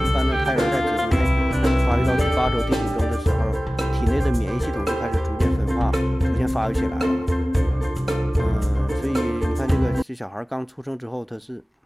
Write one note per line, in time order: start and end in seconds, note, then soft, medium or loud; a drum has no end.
0.00 0.18 D4 soft
0.00 0.34 A4 loud
0.00 0.16 C5 medium
0.05 0.31 C2 medium
0.05 shaker medium
0.17 0.56 D4 medium
0.17 0.56 C5 medium
0.17 shaker medium
0.31 0.75 D2 loud
0.31 0.45 G4 loud
0.45 0.51 G4 medium
0.45 shaker soft
0.56 0.84 D4 medium
0.56 0.85 F4 medium
0.56 0.96 F4 loud
0.56 0.83 A4 medium
0.56 0.83 C5 loud
0.56 snare loud
0.56 shaker medium
0.72 shaker medium
0.84 0.98 D4 medium
0.84 0.98 F4 medium
0.84 0.98 A4 medium
0.84 0.96 C5 medium
0.97 1.10 D4 soft
0.97 1.05 F4 medium
0.97 1.10 C5 medium
0.97 shaker medium
1.10 1.33 C2 loud
1.10 1.37 C4 medium
1.10 1.38 E4 medium
1.10 1.54 E4 medium
1.10 1.36 G4 medium
1.10 1.39 B4 medium
1.10 kick loud
1.10 shaker medium
1.25 shaker medium
1.37 1.51 C4 medium
1.37 1.50 E4 medium
1.37 1.51 G4 medium
1.37 1.48 B4 medium
1.49 1.84 C2 loud
1.49 1.63 C4 soft
1.49 1.66 D4 medium
1.49 1.63 E4 medium
1.49 1.64 B4 medium
1.49 shaker medium
1.62 1.88 C4 medium
1.62 1.90 E4 medium
1.62 2.03 E4 medium
1.62 1.88 G4 medium
1.62 1.91 B4 medium
1.62 snare loud
1.62 shaker medium
1.78 shaker soft
1.89 2.14 B1 medium
1.89 2.04 C4 medium
1.89 2.03 E4 medium
1.89 2.04 G4 medium
1.89 2.02 B4 medium
1.89 kick medium
2.03 2.17 C4 soft
2.03 2.17 E4 soft
2.03 2.17 B4 medium
2.03 shaker medium
2.08 2.19 G4 medium
2.17 2.41 G1 medium
2.17 2.32 D4 medium
2.17 2.31 G4 medium
2.17 2.31 A4 medium
2.17 2.70 A4 loud
2.17 2.29 D5 loud
2.17 kick medium
2.17 shaker medium
2.30 2.59 D4 soft
2.30 2.58 G4 medium
2.30 2.56 D5 medium
2.30 shaker medium
2.44 2.89 A1 medium
2.57 2.70 D4 soft
2.57 2.70 G4 soft
2.57 2.71 D5 soft
2.57 shaker soft
2.71 2.98 D4 medium
2.71 2.99 G4 medium
2.71 2.97 A4 medium
2.71 2.98 D5 medium
2.71 snare loud
2.71 shaker medium
2.87 shaker medium
2.98 3.13 D4 medium
2.98 3.12 G4 medium
2.98 3.01 A4 medium
2.98 3.10 D5 medium
2.98 kick medium
2.98 shaker soft
3.11 3.27 D4 soft
3.11 3.25 G4 medium
3.11 3.25 D5 medium
3.11 shaker medium
3.25 3.48 C2 loud
3.25 3.40 E4 medium
3.25 3.39 G4 medium
3.25 3.39 A4 medium
3.25 3.37 C5 medium
3.25 kick loud
3.25 shaker medium
3.39 3.52 E4 soft
3.39 3.52 G4 soft
3.39 3.52 C5 medium
3.52 3.79 E4 medium
3.52 3.80 G4 medium
3.52 3.78 A4 medium
3.52 3.80 C5 medium
3.52 shaker soft
3.67 3.99 C2 loud
3.79 4.06 E4 medium
3.79 4.07 G4 loud
3.79 4.05 A4 medium
3.79 4.06 C5 medium
3.79 cross-stick loud
3.79 shaker medium
4.07 4.29 B1 medium
4.07 4.20 E4 medium
4.07 4.20 G4 medium
4.07 4.10 A4 medium
4.07 4.19 C5 medium
4.07 kick medium
4.07 shaker soft
4.20 4.48 E4 soft
4.20 4.47 G4 medium
4.20 4.46 C5 medium
4.20 shaker soft
4.34 4.55 C2 medium
4.34 shaker medium
4.47 4.61 E4 soft
4.47 4.61 G4 medium
4.47 4.60 C5 medium
4.47 cross-stick soft
4.59 5.04 D2 medium
4.59 4.74 E4 medium
4.59 4.75 G4 medium
4.59 4.64 A4 medium
4.59 shaker medium
4.64 4.73 C5 medium
4.74 4.86 E4 soft
4.74 4.86 G4 medium
4.74 4.87 C5 soft
4.87 5.14 E4 loud
4.87 5.14 G4 medium
4.87 5.13 A4 medium
4.87 5.14 C5 loud
4.87 cross-stick loud
4.87 shaker medium
5.13 5.41 E4 medium
5.13 5.17 A4 medium
5.13 kick medium
5.13 shaker soft
5.17 5.40 G4 medium
5.17 5.42 C5 medium
5.40 5.63 C2 loud
5.40 5.54 C4 medium
5.40 5.54 F4 medium
5.40 5.53 A4 medium
5.40 5.52 C5 medium
5.40 kick loud
5.40 shaker medium
5.53 5.67 C5 medium
5.67 5.92 C4 medium
5.67 5.93 F4 medium
5.67 5.92 A4 medium
5.67 5.93 C5 medium
5.67 shaker soft
5.81 6.14 C2 loud
5.93 6.21 C4 medium
5.93 6.21 F4 loud
5.93 6.19 A4 medium
5.93 6.20 C5 medium
5.93 cross-stick loud
5.93 shaker medium
6.20 6.43 B1 medium
6.20 6.35 C4 medium
6.20 6.35 F4 medium
6.20 6.34 A4 medium
6.20 kick medium
6.20 shaker soft
6.24 6.33 C5 medium
6.34 6.63 C4 soft
6.34 6.61 C5 medium
6.48 6.70 C2 medium
6.48 shaker medium
6.61 6.75 C5 medium
6.61 cross-stick soft
6.66 6.75 C4 soft
6.74 7.18 D2 medium
6.74 6.89 C4 medium
6.74 6.89 F4 medium
6.74 6.88 A4 medium
6.74 shaker medium
6.78 6.88 C5 medium
6.89 7.02 C4 soft
6.89 6.92 F4 soft
6.89 7.02 C5 medium
7.01 7.28 C4 medium
7.01 7.29 F4 medium
7.01 7.27 A4 medium
7.01 7.28 C5 medium
7.01 cross-stick loud
7.01 shaker medium
7.27 7.42 C4 medium
7.27 7.42 F4 medium
7.27 7.42 A4 medium
7.27 kick medium
7.27 shaker soft
7.32 7.40 C5 medium
7.42 7.55 C4 soft
7.42 7.54 C5 medium
7.54 7.77 C2 loud
7.54 7.68 D4 medium
7.54 7.69 F4 medium
7.54 7.68 A4 medium
7.54 7.67 C5 medium
7.54 kick loud
7.54 shaker medium
7.68 7.81 D4 medium
7.68 7.82 C5 medium
7.81 8.08 D4 medium
7.81 8.09 F4 medium
7.81 8.07 A4 medium
7.81 8.08 C5 medium
7.81 shaker soft
7.96 8.29 C2 loud
7.96 shaker medium
8.08 8.36 D4 medium
8.08 8.36 F4 medium
8.08 8.35 A4 medium
8.08 8.36 C5 medium
8.08 cross-stick loud
8.08 shaker medium
8.34 8.57 B1 medium
8.34 8.50 D4 medium
8.34 8.49 A4 medium
8.34 kick medium
8.34 shaker soft
8.39 8.49 F4 medium
8.39 8.47 C5 medium
8.49 8.76 D4 soft
8.49 8.74 C5 medium
8.62 8.89 C2 medium
8.62 shaker medium
8.75 8.88 D4 medium
8.75 8.78 F4 medium
8.75 8.88 C5 medium
8.89 9.33 D2 medium
8.89 9.02 D4 medium
8.89 9.02 F4 medium
8.89 9.01 A4 medium
8.89 9.00 C5 medium
8.89 shaker soft
9.01 9.15 D4 soft
9.01 9.15 C5 medium
9.01 shaker soft
9.15 9.41 D4 medium
9.15 9.43 F4 medium
9.15 9.40 A4 medium
9.15 9.41 C5 medium
9.15 cross-stick loud
9.15 shaker medium
9.41 9.69 D4 medium
9.41 9.70 F4 medium
9.41 9.69 A4 medium
9.41 9.67 C5 medium
9.41 kick medium
9.41 shaker soft
9.56 shaker medium
9.68 9.91 C2 loud
9.68 9.83 C4 medium
9.68 9.82 E4 medium
9.68 9.82 G4 medium
9.68 9.80 B4 medium
9.68 kick loud
9.68 shaker medium
9.81 9.95 C4 soft
9.81 9.96 E4 medium
9.81 9.95 B4 medium
9.95 10.03 C4 medium
9.95 10.03 E4 medium
9.95 10.03 G4 medium
9.95 10.03 B4 medium
9.95 shaker soft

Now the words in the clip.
一般的胎儿在子宫内发育到第八周、第九周的时候，体内的免疫系统就开始逐渐分化、逐渐发育起来了啊。嗯，所以你看这个这小孩刚出生之后，他是。